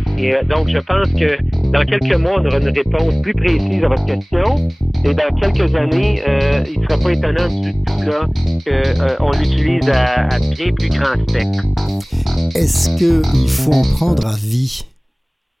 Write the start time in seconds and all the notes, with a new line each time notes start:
0.06 G1, tambourine
0.17 G2, tambourine
0.31 tambourine
0.42 E1
0.55 E1, tambourine
0.66 E2, tambourine
0.80 tambourine
0.90 E1
1.03 E1, tambourine
1.14 E2, tambourine
1.29 tambourine
1.39 E1
1.52 E1, tambourine
1.63 C2, tambourine
1.77 tambourine
1.88 C3
2.01 C3, tambourine
2.12 C2, tambourine
2.26 tambourine
2.37 D2
2.50 A1, tambourine
2.61 D2, tambourine
2.75 tambourine
2.86 A1
2.99 A1, tambourine
3.10 D2, tambourine
3.24 tambourine
3.34 A1
3.47 A1, tambourine
3.58 G2, tambourine
3.72 tambourine
3.83 G1
3.96 G1, tambourine
4.07 G2, tambourine
4.21 tambourine
4.32 E1
4.45 E1, tambourine
4.56 E2, tambourine
4.70 tambourine
4.81 E1
4.94 E1, tambourine
5.05 E2, tambourine
5.19 tambourine
5.29 E1
5.43 E1, tambourine
5.54 C2, tambourine
5.67 tambourine
5.78 C3
5.91 C3, tambourine
6.03 C2, tambourine
6.16 tambourine
6.27 D2
6.40 A1, tambourine
6.51 D2, tambourine
6.65 tambourine
6.76 A1
6.89 A1, tambourine
7.00 D2, tambourine
7.14 tambourine
7.25 A1
7.38 A1, tambourine
7.49 G2, tambourine
7.63 tambourine
7.73 G1
7.87 G1, tambourine
7.98 G2, tambourine
8.11 tambourine
8.22 E1
8.35 E1, tambourine
8.46 E2, tambourine
8.60 tambourine
8.70 E1
8.84 E1, tambourine
8.95 E2, tambourine
9.09 tambourine
9.19 E1
9.32 E1, tambourine
9.43 C2, tambourine
9.58 tambourine
9.68 C3
9.81 C3, tambourine
9.92 C2, tambourine
10.06 tambourine
10.16 D2
10.30 A1, tambourine
10.41 D2, tambourine
10.55 tambourine
10.65 A1
10.79 A1, tambourine
10.90 D2, tambourine
11.04 tambourine
11.14 A1
11.27 A1, tambourine
11.39 G2, tambourine
11.53 tambourine
11.63 G1
11.77 G1, tambourine
11.88 G2, tambourine
12.02 tambourine
12.12 E1
12.25 E1, tambourine
12.36 E2, tambourine
12.51 tambourine
12.61 E1
12.74 E1, tambourine
12.85 E2, tambourine
12.99 tambourine
13.10 E1
13.23 E1, tambourine
13.34 C2, tambourine
13.48 tambourine
13.58 C3
13.71 C3, tambourine
13.83 C2, tambourine
13.97 tambourine
14.07 D2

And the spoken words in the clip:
Et euh, donc, je pense que dans quelques mois, on aura une réponse plus précise à votre question. Et dans quelques années, euh, il ne sera pas étonnant du tout là qu'on l'utilise à bien plus grand spectre. Est-ce qu'il faut en prendre à vie?